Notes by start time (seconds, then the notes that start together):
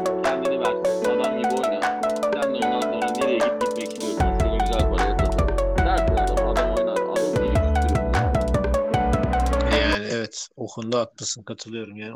Already playing: F#3 E4 F#4 A4
0.03 F#3 E4 C#5, closed hi-hat
0.08 A4
0.25 E5, clap, closed hi-hat
0.45 C#5, closed hi-hat
0.65 B4, closed hi-hat
0.82 F#3 E4 C#5, open hi-hat
0.87 A4
1.02 A3 D4 B4, closed hi-hat
1.07 B4
1.24 E5, closed hi-hat
1.31 A3 D4
1.36 B4
1.44 F#5, closed hi-hat
1.50 closed hi-hat
1.57 A3, closed hi-hat
1.63 D4 B4 E5, closed hi-hat
1.83 F#5, clap, closed hi-hat
2.00 A3 D4 E5, closed hi-hat
2.06 B4, closed hi-hat
2.16 closed hi-hat
2.23 D5, closed hi-hat
2.33 cross-stick
2.42 C#5, closed hi-hat
2.59 A3 D4 F#5, closed hi-hat
2.65 B4
2.82 E5, closed hi-hat
2.89 A3 D4
2.94 B4
3.02 F#5, closed hi-hat
3.08 closed hi-hat
3.15 A3, closed hi-hat
3.21 D4 C#5 D5, closed hi-hat
3.41 D5, clap, closed hi-hat
3.61 B4, closed hi-hat
3.66 closed hi-hat
3.71 closed hi-hat
3.76 closed hi-hat
3.81 closed hi-hat
3.86 closed hi-hat
3.91 closed hi-hat
3.96 A3, closed hi-hat
4.00 D4 E4, open hi-hat
4.17 F#1 F#3 E4 F#5, kick, closed hi-hat
4.23 A4
4.40 F#1 E5, kick, closed hi-hat
4.47 F#3 E4
4.53 A4
4.60 F#5, closed hi-hat
4.66 E1, closed hi-hat
4.73 F#3, closed hi-hat
4.79 F#1 E4 A4 E5, kick, closed hi-hat
4.99 F#5, clap, closed hi-hat
5.16 F#1 F#3 E4 E5, kick, closed hi-hat
5.22 F#4, closed hi-hat
5.32 closed hi-hat
5.38 F#1 D5, kick, closed hi-hat
5.48 cross-stick
5.58 C#5, closed hi-hat
5.76 F#1 F#3 E4 F#5, kick, closed hi-hat
5.81 F#4
5.98 G1 E5, closed hi-hat
6.05 F#1 F#3 E4, kick
6.10 A4
6.17 F#5, closed hi-hat
6.27 closed hi-hat
6.34 F#3 E4 C#5, closed hi-hat
6.40 A4
6.57 E5, clap, closed hi-hat
6.77 C#5, closed hi-hat
6.96 B4, closed hi-hat
7.14 F#3 E4 C#5, open hi-hat
7.19 A4
7.33 B1 A3 D4 B4, kick, closed hi-hat, riser
7.39 B4
7.55 D2 E5, kick, closed hi-hat
7.62 A3 D4
7.68 B4
7.75 F#5, closed hi-hat
7.82 closed hi-hat
7.89 A3, closed hi-hat
7.95 B1 D4 B4 E5, kick, closed hi-hat
8.15 B2 F#5, clap, closed hi-hat
8.25 B1
8.32 B1 A3 D4 E5, kick, closed hi-hat
8.37 B4
8.41 closed hi-hat
8.48 closed hi-hat
8.54 B1 D5, kick, closed hi-hat
8.64 cross-stick
8.74 C#5, closed hi-hat
8.91 B1 A3 D4 F#5, kick, closed hi-hat
8.96 B4
9.13 B1 E5, kick, closed hi-hat
9.21 B1 A3 D4, kick
9.26 B4
9.33 F#5, closed hi-hat
9.40 closed hi-hat
9.46 A3, closed hi-hat
9.53 D4 C#5 D5, closed hi-hat
9.73 D5, clap, closed hi-hat